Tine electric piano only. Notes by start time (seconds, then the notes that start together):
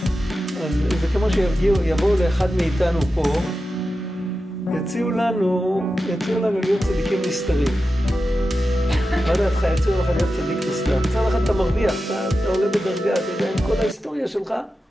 0.02 F#3 B3
0.06 D4 F#4
1.29 F#3 B3
1.33 D4 F#4
3.39 F#3 B3
3.44 D4 F#4
4.67 F#3 B3
4.71 D4 F#4
5.74 F#3 B3
5.78 D4 F#4
6.78 G3 B3
6.82 E4 G4
8.05 G3 B3
8.09 E4 G4
10.16 G3 B3
10.20 E4 B4
11.43 G3 B3
11.47 E4 G4
13.54 F#3 B3
13.59 D4 F#4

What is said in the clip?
אז זה כמו שיבואו לאחד מאיתנו פה, יציעו לנו, יציעו לנו להיות צדיקים נסתרים. מה דעתך, יציעו לך להיות צדיק נסתר. מצד אחד אתה מרוויח, אתה, אתה עולה בדרגה, אתה יודע, עם כל ההיסטוריה שלך,